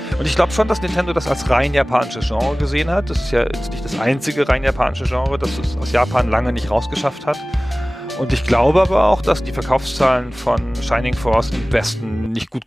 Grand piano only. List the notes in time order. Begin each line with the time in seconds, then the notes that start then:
Already playing: A#3 D4 E4 F4 A4 C5 D5 F5
0.11 F3 A#3 D4 C5
0.70 A5
1.25 F3 A#3 D4 G5
2.01 F5
2.33 C#5
2.39 D5
3.15 E5
3.53 E3 G3 A3 F5
5.43 F3 B3 D#4
6.12 B4
6.19 F3 A#3 D4 C5
6.77 A5
7.33 G5
7.71 F5
8.09 D5
8.85 C#5
9.23 G3 A#3 C#4
10.75 G3 A#3 C#4